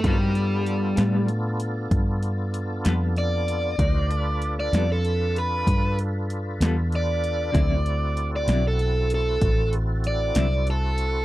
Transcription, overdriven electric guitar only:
X:1
M:12/8
L:1/16
Q:3/8=64
K:G
V:1 name="Overdriven electric guitar"
G,8 z12 d4- | d4- d d2 A3 B4 z6 d4- | d4- d d2 A3 A4 z2 d4 A4 |]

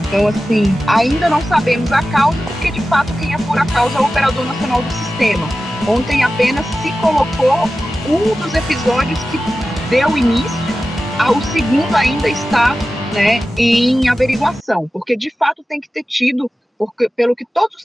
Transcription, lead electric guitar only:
X:1
M:4/4
L:1/16
Q:1/4=197
K:Emix
V:1 name="Lead electric guitar"
z16 | z16 | z16 | [Ee]8 [Ff]8 |
[Ee]8 [Ee]6 z2 | [Aa]4 [Bb]4 [Aa]4 [Aa]2 [Ee]2- | [Ee]6 z8 z2 | [Ff]4 [Gg]4 [Bb]3 [Aa]3 [Gg]2 |
[Ee]12- [Ee]2 z2 | [Dd]4 [Ee]4 [Dd]8- | [Dd]12 z4 | z16 |]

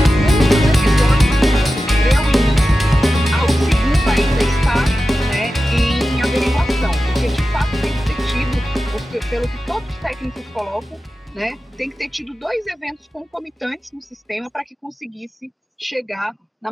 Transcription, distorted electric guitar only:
X:1
M:4/4
L:1/16
Q:1/4=131
K:G#phr
V:1 name="Distorted electric guitar"
G,2 G C D z F,4 B, C D C z2 | G,2 G C D z F,4 B, C D C z2 | F,2 F B, C z E,4 A, B, C B, z2 | C2 c F G z B,4 E F G F z2 |
G,2 G C D z F,4 B, C D C z2 | G,2 G C D z F,4 B, C D C z2 | F,2 F B, C z E,4 A, B, C B, z2 | C2 c F G z B,4 E F G F z2 |]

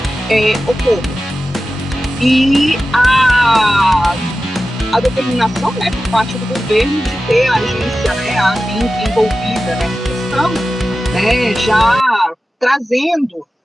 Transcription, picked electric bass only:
X:1
M:4/4
L:1/16
Q:1/4=120
K:Bmix
V:1 name="Picked electric bass" clef=bass
F,,, B,,, F,,, =D,, F,,, F,,, E,, F,,, F,,, F,, F,,,2 F,,, F,,, F,,, F,,, | F,,, F,,, F,,,2 F,,, A,,, F,,, F,,, F,,, F,,, =D,, F,,, F,,, F,,, C,, F,,, | B,,, E,, B,,, F,, B,,, B,,, A,, B,,, B,,, B,, B,,,2 B,,, B,,, B,,, B,,, | B,,, B,,, B,,,2 B,,, C,, F,,3 B,,,3 C,, B,,, C,,2 |
B,,,2 B,,,2 B,,,2 B,,,2 B,,,2 B,,,2 B,,,4 | B,,,2 B,,,2 B,,,2 B,,,2 B,,,2 B,,,2 D,,,4 |]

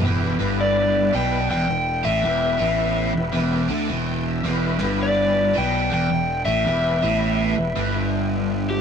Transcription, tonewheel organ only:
X:1
M:4/4
L:1/8
Q:"Swing" 1/4=109
K:Em
V:1 name="Tonewheel organ"
[B,EGB] [B,EGB]4 z3 | [B,EGB] [B,EGB]4 a g e | [B,EGB] [B,EGB]4 z3 | [B,EGB] [B,EGB]4 z3 |]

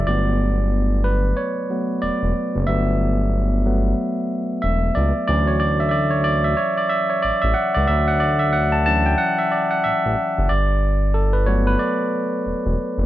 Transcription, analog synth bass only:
X:1
M:4/4
L:1/16
Q:"Swing 16ths" 1/4=92
K:Glyd
V:1 name="Analog synth bass" clef=bass
G,,,8 z4 E,,, E,,, z F,,, | G,,,8 z4 E,,,2 C,, z | D,,8 z4 A,,, A,,, z C,, | D,,8 z4 A,,, A,,, z F,,, |
G,,,8 z4 E,,, E,,, z F,,, |]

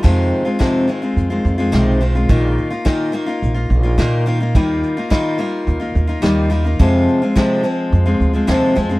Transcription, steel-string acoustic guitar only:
X:1
M:4/4
L:1/16
Q:1/4=107
K:Fm
V:1 name="Steel-string acoustic guitar"
[F,,C,E,A,CF]3 [E,A,CF] [F,,C,E,A,CF]2 [E,A,CF] [E,A,CF]2 [E,A,CF]2 [E,A,CF] [F,,C,E,A,CF]2 [E,A,CF] [E,A,CF] | [B,,E,B,EF]3 [B,EF] [B,,E,B,EF]2 [E,B,EF] [B,EF]2 [B,EF]2 [B,EF] [B,,E,B,EF]2 [E,B,EF] [B,EF] | [E,G,B,EF]3 [B,EF] [E,G,B,EF]2 [G,B,EF]3 [B,EF]2 [B,EF] [E,G,B,EF]2 [G,B,EF] [B,EF] | [F,,C,F,A,CF]3 [F,A,CF] [F,,C,F,A,CF]2 [F,A,CF]3 [F,A,CF]2 [F,A,CF] [F,,C,F,A,CF]2 [F,A,CF] [F,A,CF] |]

